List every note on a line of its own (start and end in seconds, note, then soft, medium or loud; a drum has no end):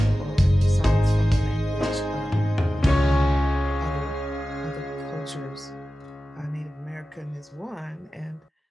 0.00 0.12 G#1 medium
0.00 0.83 G#2 medium
0.00 0.84 D#3 medium
0.00 0.83 G#3 medium
0.00 0.84 C4 medium
0.00 0.74 D#4 medium
0.00 0.84 D#4 medium
0.00 0.74 G#4 medium
0.00 0.85 G#4 medium
0.00 2.80 G#4 medium
0.00 0.75 C5 medium
0.00 1.79 C5 medium
0.00 2.80 C5 medium
0.00 2.80 D#5 medium
0.00 2.80 C6 medium
0.38 0.81 F#1 medium
0.38 kick medium
0.38 closed hi-hat medium
0.61 closed hi-hat soft
0.83 2.80 G#1 medium
0.83 1.79 G#3 medium
0.83 1.80 C4 medium
0.83 1.76 D#4 medium
0.83 1.80 D#4 medium
0.83 1.76 G#4 medium
0.83 1.81 G#4 medium
0.83 1.77 C5 medium
0.83 kick medium
0.83 closed hi-hat medium
1.08 closed hi-hat medium
1.32 kick medium
1.32 closed hi-hat medium
1.79 2.83 G#3 medium
1.79 5.30 C4 medium
1.79 2.79 D#4 medium
1.79 2.84 D#4 medium
1.79 2.79 G#4 medium
1.79 2.96 G#4 medium
1.79 2.80 C5 medium
1.79 snare medium
2.32 mid tom medium
2.58 floor tom medium
2.78 6.28 C#3 medium
2.83 5.98 C#2 medium
2.83 5.99 C#2 medium
2.83 6.33 G#3 medium
2.83 5.96 C#4 medium
2.83 5.97 C#4 medium
2.83 5.99 F4 medium
2.83 5.97 G#4 medium
2.83 5.97 C#5 medium
2.83 5.97 F5 medium
2.83 kick medium
2.83 crash medium
2.87 6.00 C#5 medium
2.87 6.02 C#5 medium
2.92 6.42 F4 medium
2.92 6.46 G#4 medium